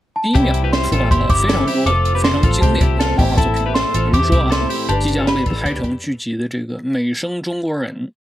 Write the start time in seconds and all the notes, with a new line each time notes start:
0.16 A5
0.35 C2 E3 G3 C4 E4 G4 G5, kick, closed hi-hat
0.54 closed hi-hat
0.63 G3 C4 E4 G4 B4
0.73 G4 C5 C6, snare, closed hi-hat
0.91 A1 E3 G3 C4 E4 F4 A4, closed hi-hat
1.11 G1 E4 G4 C6, kick, closed hi-hat
1.19 G3 C4 E4
1.29 G1 E4 G4 D6, kick, closed hi-hat
1.48 E4 A4, snare, closed hi-hat
1.58 C3 E3 G3 C4 E4
1.67 E4 G4, open hi-hat
1.85 F1 F3 A3 C4 F4 A4 D6, closed hi-hat
2.05 closed hi-hat
2.14 A3 C4 F4 G4 B4
2.24 A4 C5 C6, snare, closed hi-hat
2.43 A1 F3 A3 C4 F4 A4, kick, closed hi-hat
2.61 C2 C4 G4 A5, kick, closed hi-hat
2.71 A3 C4 F4
2.80 C2 E4 G4, kick, closed hi-hat
2.99 F4 A4 A5, snare, closed hi-hat
3.09 F3 A3 C4 F4
3.18 A1 A2 E3 A3 C4 E4 G4 G5, kick, open hi-hat
3.37 E4 A4 A5, kick, closed hi-hat
3.56 closed hi-hat
3.65 A3 C4 E4 G4 B4
3.74 A4 C5 C6, snare, closed hi-hat
3.94 A1 E3 A3 C4 E4 F4 A4, closed hi-hat
4.13 E2 E4 G4 D6, kick, closed hi-hat
4.23 A3 C4 E4
4.32 C2 E4 G4, kick, closed hi-hat
4.51 E4 A4 C6, snare, closed hi-hat
4.60 A2 E3 A3 C4 E4
4.70 E4 G4, open hi-hat
4.88 G1 A3 D4 G4 B4 A5, closed hi-hat
5.08 closed hi-hat
5.17 D4 F4 G4 A4 B4
5.27 G4 B4 B5, snare, closed hi-hat
5.45 A1 A3 D4 F4 G4 A4 B4, kick, closed hi-hat
5.65 D2 D4 G4, kick, closed hi-hat
5.75 D4 G4 B4
5.84 F2 E4 G4, kick, closed hi-hat
6.03 D4 A4, snare, closed hi-hat
6.13 G3 A3 D4 G4 B4
6.22 F1 E4 G4, open hi-hat